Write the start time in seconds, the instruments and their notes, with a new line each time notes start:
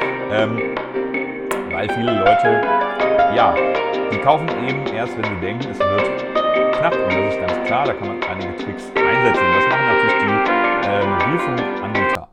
Already playing: cuban tres A#4
0.00 upright bass C2, nylon-string guitar C3 D#3 A#3 C4 G4, high bongo, claves
0.20 high bongo
0.29 upright bass A#1
0.39 high bongo
0.56 nylon-string guitar D#3 A#3 C4 G4, high bongo, claves
0.66 upright bass C2
0.76 muted nylon-string guitar stroke, high bongo
0.94 nylon-string guitar D#3 A#3 C4 G4, high bongo
1.14 nylon-string guitar D#3 A#3 C4 G4, high bongo, low bongo, claves
1.51 upright bass G1, nylon-string guitar G3 B3 F4, high bongo
1.71 high bongo, claves
1.79 upright bass F1
1.89 cuban tres G5, high bongo
2.07 nylon-string guitar B3 F4, cuban tres E5, high bongo
2.16 upright bass G1
2.26 cuban tres F5, muted nylon-string guitar stroke, high bongo, claves
2.44 nylon-string guitar B3 F4, cuban tres G#4, high bongo
2.63 nylon-string guitar G3 B3 F4, cuban tres B4, high bongo, low bongo
2.81 cuban tres D5
3.00 upright bass C2, nylon-string guitar C3 D#3 A#3 C4 G4, cuban tres D#5, high bongo, claves, maracas
3.18 cuban tres F5, high bongo, maracas
3.28 upright bass A#1
3.37 cuban tres D5, high bongo, maracas
3.55 nylon-string guitar D#3 A#3 C4 G4, cuban tres C5, high bongo, claves, maracas
3.65 upright bass C2
3.75 cuban tres A#4, muted nylon-string guitar stroke, high bongo, maracas
3.93 nylon-string guitar D#3 A#3 C4 G4, high bongo, maracas
4.11 nylon-string guitar D#3 A#3 C4 G4, high bongo, low bongo, claves, maracas
4.30 maracas
4.48 upright bass G1, nylon-string guitar G3 B3 F4, high bongo, maracas
4.67 high bongo, claves, maracas
4.77 upright bass F1
4.86 high bongo, maracas
5.05 nylon-string guitar B3 F4, high bongo, maracas
5.14 upright bass G1
5.23 muted nylon-string guitar stroke, high bongo, claves, maracas
5.42 nylon-string guitar B3 F4, high bongo
5.60 nylon-string guitar G3 B3 F4, high bongo, low bongo, maracas
5.80 cuban tres D5, maracas
5.98 upright bass C2, nylon-string guitar C3 D#3 A#3 C4 G4, cuban tres C5, high bongo, claves, maracas
6.17 high bongo, maracas
6.27 upright bass A#1
6.35 cuban tres D#5, high bongo, maracas
6.54 nylon-string guitar D#3 A#3 C4 G4, high bongo, claves, maracas
6.64 upright bass C2
6.73 muted nylon-string guitar stroke, high bongo, maracas
6.92 nylon-string guitar D#3 A#3 C4 G4, cuban tres C5, high bongo, maracas
7.10 nylon-string guitar D#3 A#3 C4 G4, cuban tres A#4, high bongo, low bongo, claves, maracas
7.30 maracas
7.47 upright bass G1, nylon-string guitar G3 B3 F4, high bongo, maracas
7.66 high bongo, claves, maracas
7.75 upright bass F1
7.85 high bongo, maracas
8.03 nylon-string guitar B3 F4, high bongo, maracas
8.13 upright bass G1
8.22 muted nylon-string guitar stroke, high bongo, claves, maracas
8.39 nylon-string guitar B3 F4, high bongo, maracas
8.58 nylon-string guitar G3 B3 F4, high bongo, low bongo, maracas
8.78 maracas
8.95 upright bass C2, nylon-string guitar C3 D#3 A#3 C4 G4, trumpet A#4, high bongo, claves, maracas
9.14 cuban tres G4, high bongo
9.24 upright bass A#1
9.34 nylon-string guitar G4, trumpet C5, high bongo, maracas
9.52 nylon-string guitar D#3 A#3 C4 G4, cuban tres C5, high bongo, claves, maracas
9.61 upright bass C2
9.71 nylon-string guitar G4, trumpet A#4, muted nylon-string guitar stroke, high bongo, maracas
9.90 nylon-string guitar D#3 A#3 C4 G4, cuban tres G4, high bongo
10.08 nylon-string guitar D#3 C4 G4, cuban tres C4, high bongo, low bongo, claves, maracas
10.28 nylon-string guitar D#4, trumpet G4, maracas
10.45 upright bass G1, nylon-string guitar G3 B3 D4 F4, cuban tres B3, trumpet F4, high bongo, maracas
10.64 cuban tres D4, high bongo, claves
10.73 upright bass F1
10.82 cuban tres F4, high bongo, maracas
11.01 nylon-string guitar B3 D4 F4, trumpet G4, cuban tres B4, high bongo, maracas
11.11 upright bass G1
11.20 muted nylon-string guitar stroke, high bongo, claves, maracas
11.39 nylon-string guitar B3 F4, cuban tres F4, high bongo
11.57 nylon-string guitar G3 B3 F4, cuban tres D4, high bongo, low bongo, maracas
11.76 maracas
11.95 upright bass C2, nylon-string guitar C3 D#3 A#3 C4 G4, trumpet C5, high bongo, claves, maracas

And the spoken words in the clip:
ähm, weil viele Leute, ja, die kaufen eben erst, wenn sie denken, es wird knapp. Und das ist ganz klar. Da kann man einige Tricks einsetzen. Und das machen natürlich die äh, Mobilfunkanbieter